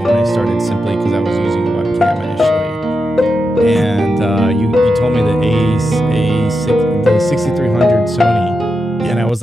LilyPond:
<<
  \new Staff \with { instrumentName = "Felt piano" } { \time 6/8 \key ees \major \tempo 4. = 52 d''2~ d''8 f''8 | ees''4 c''8 bes'4. | ces''4 r4. bes'8 | c''4 ees''8 f''4. | }
  \new Staff \with { instrumentName = "Nylon-string guitar" } { \time 6/8 \key ees \major bes,16 f16 d'16 f'16 f16 d'16 f16 bes'16 d'16 f'16 f16 d'16 | ees8 bes8 ees'8 bes8 g'8 bes8 | ees8 ces'8 ees8 ces'8 ees8 ces'8 | f8 c'8 aes'8 c'8 aes'8 c'8 | }
  \new Staff \with { instrumentName = "Ambient pad" } { \clef bass \time 6/8 \key ees \major << { r2. | g2. | aes2.~ | aes2. | } \\ { r2. | <ees, bes,>2. | <ces ees>2. | <f, c>2. | } >> }
>>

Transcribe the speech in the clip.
when I started simply because I was using a webcam initially, and uh, you you told me the a a six the sixty three hundred Sony. Yeah. And I was